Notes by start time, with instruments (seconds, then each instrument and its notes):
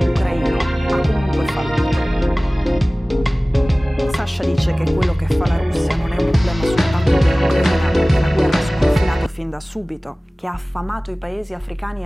Already playing: tonewheel organ C3 F3 A#3
0.01 fingered electric bass A#1, tine electric piano C4 F4 G#4 C5, kick, closed hi-hat
0.16 fingered electric bass G#1, tonewheel organ A#3 C4 D#4, kick, closed hi-hat
0.45 fingered electric bass A#1, tine electric piano C4 F4 G#4 A#4, closed hi-hat
0.60 fingered electric bass D#2, tonewheel organ A#3 C4 F4, cross-stick, closed hi-hat
0.89 fingered electric bass D2, tine electric piano C4 F4 G#4 C5, closed hi-hat
1.04 fingered electric bass C#2, tine electric piano C#3, tonewheel organ A#3 D#4 G4, kick, closed hi-hat
1.33 tine electric piano C#4 D#4 F4 A#4, closed hi-hat
1.48 fingered electric bass G#1, tonewheel organ D#4 F4 A#4, cross-stick, closed hi-hat
1.77 tonewheel organ D#3 F3 A#3, tine electric piano C#4 D#4 F4 A#4, kick, closed hi-hat
1.92 fingered electric bass A#1, tonewheel organ D#4 F4 G#4, kick, closed hi-hat
2.21 fingered electric bass C#2, tine electric piano C#4 D#4 F4 C5, closed hi-hat
2.37 fingered electric bass C2, cross-stick, closed hi-hat
2.66 fingered electric bass B1, tine electric piano C#4 D#4 F4 C5, closed hi-hat
2.81 fingered electric bass A#1, tine electric piano A#2, kick, closed hi-hat
3.10 tine electric piano C4 C#4 G#4 A#4, closed hi-hat
3.25 fingered electric bass C2, cross-stick, closed hi-hat
3.54 tonewheel organ C#3 G#3 C4, tine electric piano C4 C#4 G#4 C#5, kick, closed hi-hat
3.69 fingered electric bass C#2, kick, closed hi-hat
3.98 fingered electric bass A#1, tine electric piano C4 C#4 G#4 C#5, closed hi-hat
4.14 fingered electric bass F2, cross-stick, closed hi-hat
4.43 fingered electric bass E2, tine electric piano C4 C#4 G#4 C#5, closed hi-hat
4.57 fingered electric bass D#2, tine electric piano D#3, tonewheel organ F3 G#3 C#4, kick, closed hi-hat
4.86 tine electric piano C#4 D#4 G#4 A#4, closed hi-hat
5.02 fingered electric bass F2, kick, cross-stick, closed hi-hat
5.30 tine electric piano C#4 D#4 G#4 A#4, kick, cross-stick, closed hi-hat
5.45 fingered electric bass E2, tine electric piano E3, tonewheel organ F#3 G#3 D4, kick, closed hi-hat
5.75 fingered electric bass D2, tine electric piano D4 E4 G#4 B4, closed hi-hat
5.90 fingered electric bass B1, cross-stick, closed hi-hat
6.18 fingered electric bass A#1, tine electric piano D4 E4 G#4 C#5, closed hi-hat
6.27 cross-stick
6.33 fingered electric bass A1, tine electric piano A2, kick, crash, ride, tambourine
6.62 tine electric piano C#4 E4 F#4 A4 B4, tonewheel organ F#4, ride, tambourine
6.78 fingered electric bass E2, tonewheel organ E4, snare, clap, ride, tambourine
7.06 tonewheel organ C#3 F#3 B3 C#4, tine electric piano C#4 E4 F#4 A4 B4, kick, ride, tambourine
7.21 fingered electric bass C#2, tonewheel organ E3 F#3 C#4, kick, ride, tambourine
7.50 tonewheel organ E3 F#3, tine electric piano C#4 E4 F#4 A4 C#5, ride, tambourine
7.55 tonewheel organ B3
7.64 fingered electric bass E2, snare, clap, ride, tambourine
7.94 fingered electric bass D#2, tonewheel organ E3 F#3 A3, tine electric piano C#4 E4 F#4 A4 B4, ride, tambourine
8.09 fingered electric bass D2, tine electric piano D3, tonewheel organ E3 F#3 B3, kick, ride, tambourine
8.38 tine electric piano D4 E4 F#4 A4 B4, ride, tambourine
8.53 fingered electric bass A1, snare, clap, ride, tambourine
8.81 tine electric piano D4 E4 F#4 A4 D5, kick, ride, tambourine
8.96 fingered electric bass C#2, clean electric guitar F#4 A4, kick, ride, tambourine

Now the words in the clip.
ucraino ha comunque fallito. Sasha dice che quello che fa la Russia non è un problema soltanto per l'Ucraina, che la guerra ha sconfinato fin da subito, che ha affamato i paesi africani e